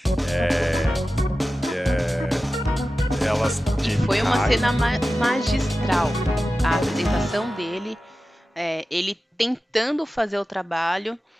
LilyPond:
<<
  \new Staff \with { instrumentName = "String section" } { \time 4/4 \key gis \minor \tempo 4 = 133 << { r1 | r1 | <gis b'>1~ | <gis b'>2.~ <gis b'>8 <gis fis' b'>8 |
r1 | } \\ { r1 | r1 | fis'1 | gis'2.~ gis'8 r8 |
r1 | } >> }
  \new Staff \with { instrumentName = "Horn section" } { \time 4/4 \key gis \minor r4. r16 <ais cis' e' fis' ais'>16 r2 | r4. r16 <ais b dis' fis' ais'>16 r2 | r4. r16 <gis b dis' fis' gis'>16 r2 | r4. r16 <gis b dis' fis' gis'>16 r8. <gis b dis' fis' gis'>16 r8 <gis b dis' fis' gis'>8 |
r1 | }
  \new Staff \with { instrumentName = "Tonewheel organ" } { \time 4/4 \key gis \minor fis16 r8 ais16 r8 e'16 ais16 fis16 r16 fis'16 fis16 r8 e'16 r16 | b16 r8 dis'16 r8 ais'16 dis'16 b16 r16 b'16 b16 r8 ais'16 r16 | gis16 r8 b16 r8 fis'16 cis'16 gis16 r16 gis'16 gis16 r8 fis'16 r16 | gis16 r8 b16 r8 fis'16 cis'16 gis16 r16 b16 fis16 r8 gis8 |
r1 | }
  \new Staff \with { instrumentName = "Fingered electric bass" } { \clef bass \time 4/4 \key gis \minor fis,,2~ fis,,8 cis,4 r8 | b,,4~ b,,16 cis,4.~ cis,16 fis,,4 | gis,,2~ gis,,8 dis,4 r8 | gis,,4~ gis,,16 ais,,4.~ ais,,16 gis,8 gis,,8 |
r1 | }
  \new DrumStaff \with { instrumentName = "Drums" } \drummode { \time 4/4 <hh bd>16 sn16 hh8 <hh sn>16 sn16 <hh sn>16 bd16 hh16 hh16 <hh bd>8 <hh sn>8 <hh sn>8 | <hh bd>16 sn16 hh8 <hh sn>16 sn16 hh16 bd16 hh8 <hh bd>16 sn16 <hh sn>16 sn16 <hh sn>16 hh16 | <hh bd>16 sn16 hh8 <hh sn>16 sn16 <hh sn>16 bd16 hh16 hh16 <hh bd>8 <hh sn>8 <hh sn>8 | <hh bd>16 sn16 hh8 <hh sn>16 sn16 hh16 bd16 hh8 <hh bd>16 sn16 <hh sn>16 sn16 <cymc bd>8 |
r4 r4 r4 r4 | }
>>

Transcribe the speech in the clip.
é, é, elas... E foi cai... uma cena ma magistral, a apresentação isso. dele, é, ele tentando fazer o trabalho,